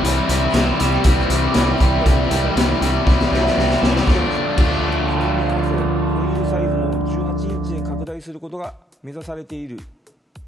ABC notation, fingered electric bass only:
X:1
M:4/4
L:1/8
Q:1/4=119
K:Dm
V:1 name="Fingered electric bass" clef=bass
C,, C,, C,, C,, C,, C,, C,, C,, | C,, C,, C,, C,, C,, C,, C,, C,, | D,, z D,,6- | D,,8 |]